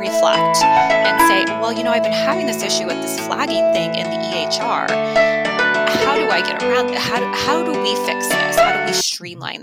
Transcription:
Already playing: steel-string acoustic guitar A2 A3
0.06 steel-string acoustic guitar E4
0.33 steel-string acoustic guitar E3, resonator guitar played with a steel bar B5
0.61 steel-string acoustic guitar C#4, resonator guitar played with a steel bar A5
0.76 resonator guitar played with a steel bar F#5
0.90 steel-string acoustic guitar A2 A4, resonator guitar played with a steel bar E5
1.04 resonator guitar played with a steel bar B4
1.19 resonator guitar played with a steel bar E4
1.47 steel-string acoustic guitar A2
1.76 steel-string acoustic guitar E4
2.04 steel-string acoustic guitar E3
2.32 steel-string acoustic guitar F#4
2.61 steel-string acoustic guitar A2
2.90 steel-string acoustic guitar C#4
3.18 steel-string acoustic guitar A2
3.47 steel-string acoustic guitar E4
3.75 steel-string acoustic guitar E3
4.04 steel-string acoustic guitar F#4
4.32 steel-string acoustic guitar A2
4.61 steel-string acoustic guitar C#4
4.88 steel-string acoustic guitar D3 A3
5.16 steel-string acoustic guitar D4, resonator guitar played with a steel bar E5
5.45 steel-string acoustic guitar F#3, resonator guitar played with a steel bar D5
5.59 resonator guitar played with a steel bar B4
5.74 steel-string acoustic guitar A3
6.01 steel-string acoustic guitar F#3, resonator guitar played with a steel bar A4
6.16 resonator guitar played with a steel bar A4
6.30 steel-string acoustic guitar D4, resonator guitar played with a steel bar B4
6.60 steel-string acoustic guitar G2 B3
6.88 steel-string acoustic guitar D4
7.16 steel-string acoustic guitar G3
7.46 steel-string acoustic guitar B3
7.74 steel-string acoustic guitar G3
8.04 steel-string acoustic guitar D4
8.30 steel-string acoustic guitar D3 F#3 A3 D4 F#4, resonator guitar played with a steel bar D5
8.57 steel-string acoustic guitar D4, resonator guitar played with a steel bar F#5
8.87 steel-string acoustic guitar F#3

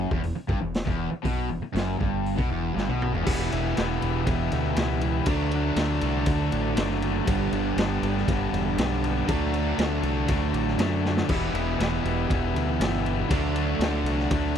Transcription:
Already playing: overdriven electric guitar F#2
0.11 fingered electric bass E1, overdriven electric guitar E2, kick
0.23 fingered electric bass E1, overdriven electric guitar E2, open hi-hat
0.36 muted distorted electric guitar stroke, muted overdriven electric guitar stroke
0.49 fingered electric bass G1, overdriven electric guitar G2, kick
0.60 fingered electric bass E1, overdriven electric guitar E2
0.74 snare, open hi-hat
0.85 fingered electric bass E1, overdriven electric guitar E2, kick
1.12 muted overdriven electric guitar stroke, muted fingered electric bass stroke, muted distorted electric guitar stroke
1.23 fingered electric bass B1, overdriven electric guitar B2, kick, open hi-hat
1.49 fingered electric bass E1, overdriven electric guitar E2
1.62 muted fingered electric bass stroke, muted distorted electric guitar stroke, muted overdriven electric guitar stroke
1.74 fingered electric bass F#1, overdriven electric guitar F#2, snare, open hi-hat
1.98 fingered electric bass G1, overdriven electric guitar G2, kick
2.26 open hi-hat
2.36 fingered electric bass B1, overdriven electric guitar B2, kick
2.48 fingered electric bass E1, overdriven electric guitar E2
2.74 fingered electric bass G1, overdriven electric guitar G2, snare
2.87 fingered electric bass B1, overdriven electric guitar B2, high tom
3.02 mid tom
3.12 fingered electric bass E1, overdriven electric guitar E2, floor tom
3.23 fingered electric bass E1, distorted electric guitar E2 B2, overdriven electric guitar E3 G3 B3 E4, tonewheel organ G4 E5, kick, crash
3.27 distorted electric guitar E3, tonewheel organ B3 E4
3.50 fingered electric bass E1, overdriven electric guitar G3 B3 E4, ride
3.76 fingered electric bass E1, overdriven electric guitar E3 G3 B3 E4, snare, ride
4.00 fingered electric bass E1, overdriven electric guitar G3 B3 E4, ride
4.24 fingered electric bass E1, overdriven electric guitar E3 G3 B3 E4, kick, ride
4.52 fingered electric bass D2, ride
4.75 fingered electric bass C#2, overdriven electric guitar E3 G3 B3 E4, snare, ride
5.01 overdriven electric guitar G3 B3 E4, ride
5.26 fingered electric bass D2, overdriven electric guitar D3 F#3 A3 D4, tonewheel organ A3 D4 F#4 D5, kick, ride
5.51 overdriven electric guitar F#3 A3 D4, ride
5.76 fingered electric bass D2, overdriven electric guitar D3 F#3 A3 D4, snare, ride
6.01 fingered electric bass C2, overdriven electric guitar F#3 A3 D4, ride
6.26 fingered electric bass D2, overdriven electric guitar D3 F#3 A3 D4, kick, ride
6.52 fingered electric bass A1, ride
6.76 fingered electric bass F#1, overdriven electric guitar D3 F#3 A3 D4, snare, ride
7.02 overdriven electric guitar F#3 A3 D4, ride
7.27 fingered electric bass G1, overdriven electric guitar G2 D3 G3 B3 D4, tonewheel organ B3 D4 G4 D5, kick, ride
7.52 fingered electric bass G1, overdriven electric guitar G3 B3 D4, ride
7.77 fingered electric bass G1, overdriven electric guitar D3 G3 B3 D4, snare, ride
8.02 fingered electric bass G1, overdriven electric guitar G3 B3 D4, ride
8.17 snare
8.28 fingered electric bass G1, overdriven electric guitar G2 D3 G3 B3 D4, kick, ride
8.53 fingered electric bass E1, ride
8.78 fingered electric bass B1, overdriven electric guitar D3 G3 B3 D4, snare, ride
9.02 overdriven electric guitar G3 B3 D4, ride
9.27 fingered electric bass D2, overdriven electric guitar D3 F#3 A3 D4, tonewheel organ A3 D4 F#4 D5, kick, ride
9.52 overdriven electric guitar F#3 A3 D4, ride
9.77 fingered electric bass D2, overdriven electric guitar D3 F#3 A3 D4, snare, ride
10.02 fingered electric bass C2, overdriven electric guitar F#3 A3 D4, ride
10.27 fingered electric bass D2, overdriven electric guitar D3 F#3 A3 D4, kick, ride
10.53 fingered electric bass A1, ride
10.67 snare
10.78 fingered electric bass F#2, overdriven electric guitar D3 F#3 A3 D4, snare, ride
11.04 overdriven electric guitar F#3 A3 D4, snare
11.17 snare
11.27 fingered electric bass E1, distorted electric guitar E2 B2, overdriven electric guitar E3 G3 B3 E4, tonewheel organ B3 E4 G4 E5, kick, crash
11.53 fingered electric bass E1, overdriven electric guitar G3 B3 E4, ride
11.78 fingered electric bass E1, overdriven electric guitar E3 G3 B3 E4, snare, ride
12.03 fingered electric bass E1, overdriven electric guitar G3 B3 E4, ride
12.29 fingered electric bass E1, overdriven electric guitar E3 G3 B3 E4, kick, ride
12.54 fingered electric bass D2, ride
12.80 fingered electric bass G1, overdriven electric guitar E3 G3 B3 E4, snare, ride
13.05 overdriven electric guitar G3 B3 E4, ride
13.29 fingered electric bass D2, overdriven electric guitar D3 F#3 A3 D4, tonewheel organ A3 D4 F#4 D5, kick, ride
13.54 overdriven electric guitar F#3 A3 D4, ride
13.79 fingered electric bass D2, overdriven electric guitar D3 F#3, snare, ride
13.83 overdriven electric guitar A3 D4
14.04 fingered electric bass C2, overdriven electric guitar A3 D4, ride
14.08 overdriven electric guitar F#3
14.19 snare
14.31 fingered electric bass D2, overdriven electric guitar D3 F#3 A3 D4, kick, ride

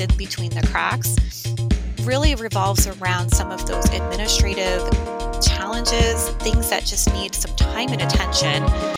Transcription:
0.09 analog synth bass A#1, kick, closed hi-hat
0.24 snare, closed hi-hat
0.37 analog synth bass A#2, closed hi-hat
0.51 analog synth bass A#2, closed hi-hat
0.63 analog synth bass A#1, kick, snare, closed hi-hat
0.77 closed hi-hat
0.91 analog synth bass A#2, closed hi-hat
1.05 analog synth bass A#2, closed hi-hat
1.18 analog synth bass A#1, kick, closed hi-hat
1.44 analog synth bass A#2, closed hi-hat
1.57 analog synth bass A#2, closed hi-hat
1.71 analog synth bass A#1, kick, snare, closed hi-hat
1.97 analog synth bass A#2, closed hi-hat
2.11 analog synth bass A#2, closed hi-hat
2.24 analog synth bass A#1, kick, closed hi-hat
2.38 closed hi-hat
2.51 analog synth bass A#2, closed hi-hat
2.65 analog synth bass A#2, closed hi-hat
2.78 analog synth bass A#1, kick, snare, closed hi-hat
2.92 closed hi-hat
3.05 analog synth bass A#2, closed hi-hat
3.19 analog synth bass A#2, closed hi-hat
3.32 analog synth bass D#2, tine electric piano A#3 D#4 F4 A#4, kick, closed hi-hat
3.58 analog synth bass D#1, closed hi-hat
3.72 analog synth bass D#1, tine electric piano A#3 D#4 F4 C#5, closed hi-hat
3.85 analog synth bass D#2, kick, snare, closed hi-hat
3.99 tine electric piano A#3 D#4 F4 A#4
4.12 analog synth bass D#1, closed hi-hat
4.25 analog synth bass D#1, tine electric piano A#3 D#4 F4 A#4, closed hi-hat
4.39 analog synth bass D#2, kick, closed hi-hat
4.52 snare, closed hi-hat
4.66 analog synth bass D#1, tine electric piano A#3 D#4 F4 A#4, closed hi-hat
4.79 analog synth bass D#1, closed hi-hat
4.92 analog synth bass D#2, kick, snare, closed hi-hat
5.06 tine electric piano A#3 D#4 F4 A#4, closed hi-hat
5.19 analog synth bass D#1, closed hi-hat
5.33 analog synth bass D#1, closed hi-hat
5.46 analog synth bass D#2, tine electric piano A#3 D#4 F4 A#4, kick, closed hi-hat
5.73 analog synth bass D#1, closed hi-hat
5.86 analog synth bass D#1, tine electric piano A#3 D#4 F4 C#5, closed hi-hat
6.00 analog synth bass D#2, kick, snare, closed hi-hat
6.13 tine electric piano A#3 D#4 F4 A#4
6.26 analog synth bass D#1, closed hi-hat
6.40 analog synth bass D#1, tine electric piano A#3 D#4 F4 A#4, closed hi-hat
6.53 analog synth bass D#2, kick, closed hi-hat
6.67 closed hi-hat
6.80 analog synth bass D#1, closed hi-hat
6.93 analog synth bass D#1, closed hi-hat
7.07 analog synth bass D#2, tine electric piano A#3 D#4 F4 C5, kick, snare, closed hi-hat
7.20 closed hi-hat
7.34 analog synth bass D#1, closed hi-hat
7.47 analog synth bass D#1, closed hi-hat
7.60 analog synth bass C#2, string section F3 G#3 C#4 D#4 G#4, tine electric piano C#4 D#4 F4 G#4, kick, closed hi-hat
7.88 analog synth bass C#3, closed hi-hat
8.00 analog synth bass C#3, tine electric piano C#4 D#4 F4 C#5, closed hi-hat
8.14 analog synth bass C#2, analog synth lead C#5, kick, snare, closed hi-hat
8.27 tine electric piano C#4 D#4 F4 G#4
8.40 analog synth bass C#3, analog synth lead C#5, closed hi-hat
8.54 analog synth bass C#3, tine electric piano C#4 D#4 F4 G#4, closed hi-hat
8.67 analog synth bass C#2, analog synth lead D#5, kick, closed hi-hat
8.80 snare, closed hi-hat

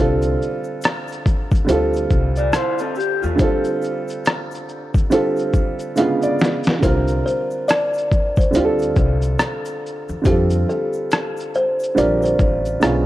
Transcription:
Already playing: upright bass C2, upright piano D3 G3 C4
0.00 upright piano F4 A4
0.22 shaker
0.42 shaker
0.64 shaker
0.82 closed hi-hat, shaker
0.84 cross-stick, shaker
1.08 shaker
1.12 shaker
1.26 kick, shaker
1.51 kick, shaker
1.55 shaker
1.65 upright piano D3 G3 C4, shaker
1.69 upright bass D2, upright piano F4 A4, closed hi-hat, shaker
1.93 shaker
1.96 shaker
2.10 upright bass C2, kick, shaker
2.36 clean electric guitar F4 D5, shaker
2.53 clean electric guitar E4 C5, cross-stick, closed hi-hat, shaker
2.78 clean electric guitar C4 A4, shaker
2.95 clean electric guitar G4, shaker
3.00 shaker
3.22 upright bass E2, clean electric guitar A3 F4, shaker
3.36 upright piano D3 G3 C4, kick, closed hi-hat, shaker
3.42 upright piano F4 A4
3.64 shaker
3.82 shaker
3.84 shaker
4.08 shaker
4.10 shaker
4.25 cross-stick, closed hi-hat, shaker
4.51 shaker
4.55 shaker
4.69 shaker
4.94 kick, shaker
4.98 shaker
5.10 upright piano D3 G3 C4 F4 A4, closed hi-hat, shaker
5.37 shaker
5.39 shaker
5.53 kick, shaker
5.79 shaker
5.96 upright piano C#3 D3 G#3 B3 F4 F5, closed hi-hat, shaker
6.22 upright piano D5, shaker
6.39 snare, shaker
6.44 shaker
6.64 shaker
6.67 snare, shaker
6.79 upright piano D3 G3 C4, kalimba A#4, kick, closed hi-hat, shaker
6.83 upright bass C2, upright piano F4 A#4
7.08 shaker
7.26 kalimba C5, shaker
7.51 shaker
7.68 kalimba D5, cross-stick, closed hi-hat, shaker
7.94 shaker
7.98 shaker
8.12 kick, shaker
8.36 kalimba C5, kick, shaker
8.41 shaker
8.51 upright piano D3 G3 C4, shaker
8.55 upright bass D2, upright piano F4 G4, closed hi-hat, shaker
8.65 upright piano A4
8.79 shaker
8.82 shaker
8.96 upright bass C2, kalimba A4, kick, shaker
9.22 shaker
9.39 cross-stick, closed hi-hat, shaker
9.65 shaker
9.86 shaker
10.09 upright bass E2, shaker
10.22 upright piano D3 G3, kick, shaker
10.26 upright bass F2, upright piano C4 F4 A4, kalimba G4, closed hi-hat, shaker
10.50 shaker
10.69 kalimba A4, shaker
10.93 shaker
11.11 cross-stick, closed hi-hat, shaker
11.37 shaker
11.40 shaker
11.54 kalimba C5, shaker
11.80 shaker
11.83 shaker
11.95 upright bass A#1, upright piano D3 G3 C4 F4 A#4, kalimba D5, closed hi-hat, shaker
12.22 kalimba C5, shaker
12.25 shaker
12.39 upright bass A1, kalimba A#4, kick, shaker
12.65 shaker
12.80 upright bass B1, upright piano D3 G#3 B3 C#4, cross-stick, closed hi-hat, shaker
12.83 upright piano F4, shaker

